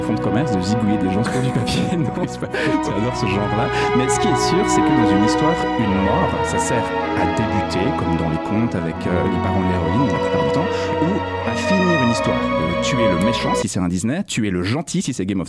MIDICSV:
0, 0, Header, 1, 6, 480
1, 0, Start_track
1, 0, Key_signature, 5, "major"
1, 0, Tempo, 879765
1, 1374, Time_signature, 4, 2, 24, 8
1, 1374, Tempo, 829876
1, 2814, Tempo, 810811
1, 3774, Tempo, 781250
1, 5214, Tempo, 859599
1, 5694, Tempo, 784314
1, 6174, Tempo, 841515
1, 6654, Tempo, 785340
1, 7978, End_track
2, 0, Start_track
2, 0, Title_t, "Violin section"
2, 0, Program_c, 0, 48
2, 0, Note_on_c, 0, 71, 46
2, 1138, Note_off_c, 0, 71, 0
2, 1378, Note_on_c, 0, 75, 63
2, 1603, Note_off_c, 0, 75, 0
2, 1620, Note_on_c, 0, 76, 62
2, 1739, Note_off_c, 0, 76, 0
2, 1746, Note_on_c, 0, 78, 59
2, 1864, Note_off_c, 0, 78, 0
2, 1866, Note_on_c, 0, 80, 76
2, 2331, Note_off_c, 0, 80, 0
2, 2338, Note_on_c, 0, 78, 59
2, 2688, Note_off_c, 0, 78, 0
2, 2693, Note_on_c, 0, 82, 65
2, 2812, Note_off_c, 0, 82, 0
2, 2812, Note_on_c, 0, 83, 74
2, 3295, Note_on_c, 0, 82, 70
2, 3298, Note_off_c, 0, 83, 0
2, 3998, Note_off_c, 0, 82, 0
2, 4013, Note_on_c, 0, 80, 70
2, 4250, Note_on_c, 0, 76, 62
2, 4254, Note_off_c, 0, 80, 0
2, 4966, Note_off_c, 0, 76, 0
2, 5208, Note_on_c, 0, 78, 61
2, 5669, Note_off_c, 0, 78, 0
2, 5691, Note_on_c, 0, 83, 73
2, 6172, Note_off_c, 0, 83, 0
2, 6174, Note_on_c, 0, 82, 59
2, 6644, Note_off_c, 0, 82, 0
2, 6651, Note_on_c, 0, 87, 76
2, 7125, Note_on_c, 0, 85, 65
2, 7128, Note_off_c, 0, 87, 0
2, 7838, Note_off_c, 0, 85, 0
2, 7853, Note_on_c, 0, 83, 65
2, 7978, Note_off_c, 0, 83, 0
2, 7978, End_track
3, 0, Start_track
3, 0, Title_t, "Violin section"
3, 0, Program_c, 1, 48
3, 0, Note_on_c, 1, 66, 47
3, 0, Note_on_c, 1, 71, 48
3, 1239, Note_off_c, 1, 66, 0
3, 1240, Note_off_c, 1, 71, 0
3, 1371, Note_on_c, 1, 78, 64
3, 1371, Note_on_c, 1, 83, 68
3, 3273, Note_off_c, 1, 78, 0
3, 3273, Note_off_c, 1, 83, 0
3, 3299, Note_on_c, 1, 80, 62
3, 3301, Note_on_c, 1, 76, 63
3, 5189, Note_off_c, 1, 80, 0
3, 5190, Note_off_c, 1, 76, 0
3, 5212, Note_on_c, 1, 82, 57
3, 5213, Note_on_c, 1, 76, 61
3, 7105, Note_off_c, 1, 76, 0
3, 7105, Note_off_c, 1, 82, 0
3, 7124, Note_on_c, 1, 75, 63
3, 7126, Note_on_c, 1, 83, 63
3, 7978, Note_off_c, 1, 75, 0
3, 7978, Note_off_c, 1, 83, 0
3, 7978, End_track
4, 0, Start_track
4, 0, Title_t, "Cello section"
4, 0, Program_c, 2, 48
4, 0, Note_on_c, 2, 51, 45
4, 392, Note_off_c, 2, 51, 0
4, 415, Note_on_c, 2, 56, 47
4, 889, Note_on_c, 2, 54, 46
4, 891, Note_off_c, 2, 56, 0
4, 1372, Note_on_c, 2, 63, 76
4, 1373, Note_off_c, 2, 54, 0
4, 1600, Note_off_c, 2, 63, 0
4, 1611, Note_on_c, 2, 64, 70
4, 1734, Note_off_c, 2, 64, 0
4, 1742, Note_on_c, 2, 66, 77
4, 1854, Note_on_c, 2, 68, 91
4, 1863, Note_off_c, 2, 66, 0
4, 2335, Note_off_c, 2, 68, 0
4, 2335, Note_on_c, 2, 66, 73
4, 2694, Note_off_c, 2, 66, 0
4, 2699, Note_on_c, 2, 70, 77
4, 2815, Note_off_c, 2, 70, 0
4, 2815, Note_on_c, 2, 71, 81
4, 3297, Note_on_c, 2, 70, 84
4, 3299, Note_off_c, 2, 71, 0
4, 3999, Note_off_c, 2, 70, 0
4, 4012, Note_on_c, 2, 68, 75
4, 4253, Note_on_c, 2, 64, 66
4, 4254, Note_off_c, 2, 68, 0
4, 4954, Note_off_c, 2, 64, 0
4, 5213, Note_on_c, 2, 66, 77
4, 5671, Note_off_c, 2, 66, 0
4, 5694, Note_on_c, 2, 71, 84
4, 6173, Note_off_c, 2, 71, 0
4, 6173, Note_on_c, 2, 70, 71
4, 6651, Note_on_c, 2, 75, 92
4, 6653, Note_off_c, 2, 70, 0
4, 7125, Note_on_c, 2, 73, 78
4, 7128, Note_off_c, 2, 75, 0
4, 7852, Note_off_c, 2, 73, 0
4, 7854, Note_on_c, 2, 71, 74
4, 7978, Note_off_c, 2, 71, 0
4, 7978, End_track
5, 0, Start_track
5, 0, Title_t, "Viola section"
5, 0, Program_c, 3, 48
5, 0, Note_on_c, 3, 59, 45
5, 0, Note_on_c, 3, 63, 48
5, 1237, Note_off_c, 3, 59, 0
5, 1237, Note_off_c, 3, 63, 0
5, 2340, Note_on_c, 3, 63, 78
5, 3276, Note_off_c, 3, 63, 0
5, 3299, Note_on_c, 3, 61, 65
5, 3538, Note_off_c, 3, 61, 0
5, 3539, Note_on_c, 3, 59, 64
5, 3773, Note_off_c, 3, 59, 0
5, 3775, Note_on_c, 3, 61, 65
5, 4011, Note_off_c, 3, 61, 0
5, 4012, Note_on_c, 3, 63, 64
5, 4254, Note_off_c, 3, 63, 0
5, 4255, Note_on_c, 3, 61, 62
5, 4487, Note_on_c, 3, 59, 61
5, 4494, Note_off_c, 3, 61, 0
5, 4728, Note_off_c, 3, 59, 0
5, 4728, Note_on_c, 3, 61, 62
5, 4967, Note_off_c, 3, 61, 0
5, 4968, Note_on_c, 3, 59, 63
5, 5213, Note_off_c, 3, 59, 0
5, 5214, Note_on_c, 3, 58, 62
5, 5684, Note_off_c, 3, 58, 0
5, 5688, Note_on_c, 3, 61, 66
5, 6170, Note_off_c, 3, 61, 0
5, 6173, Note_on_c, 3, 63, 64
5, 6412, Note_off_c, 3, 63, 0
5, 6416, Note_on_c, 3, 61, 60
5, 6655, Note_off_c, 3, 61, 0
5, 6658, Note_on_c, 3, 58, 61
5, 6892, Note_on_c, 3, 61, 61
5, 6896, Note_off_c, 3, 58, 0
5, 7129, Note_off_c, 3, 61, 0
5, 7132, Note_on_c, 3, 59, 66
5, 7366, Note_off_c, 3, 59, 0
5, 7372, Note_on_c, 3, 58, 59
5, 7614, Note_off_c, 3, 58, 0
5, 7616, Note_on_c, 3, 56, 61
5, 7856, Note_off_c, 3, 56, 0
5, 7861, Note_on_c, 3, 54, 66
5, 7978, Note_off_c, 3, 54, 0
5, 7978, End_track
6, 0, Start_track
6, 0, Title_t, "Double bass section"
6, 0, Program_c, 4, 48
6, 0, Note_on_c, 4, 35, 44
6, 1239, Note_off_c, 4, 35, 0
6, 1379, Note_on_c, 4, 35, 61
6, 3277, Note_off_c, 4, 35, 0
6, 3296, Note_on_c, 4, 40, 59
6, 5187, Note_off_c, 4, 40, 0
6, 5217, Note_on_c, 4, 42, 59
6, 7107, Note_off_c, 4, 42, 0
6, 7134, Note_on_c, 4, 35, 58
6, 7978, Note_off_c, 4, 35, 0
6, 7978, End_track
0, 0, End_of_file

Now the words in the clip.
fond de commerce de zigouiller des gens sur du papier. non, tu adores ce genre-là. Mais ce qui est sûr, c'est que dans une histoire, une mort, ça sert à débuter, comme dans les contes avec euh, les parents de l'héroïne, la plupart du temps, ou à finir une histoire. Euh, tuer le méchant, si c'est un Disney, tuer le gentil, si c'est Game of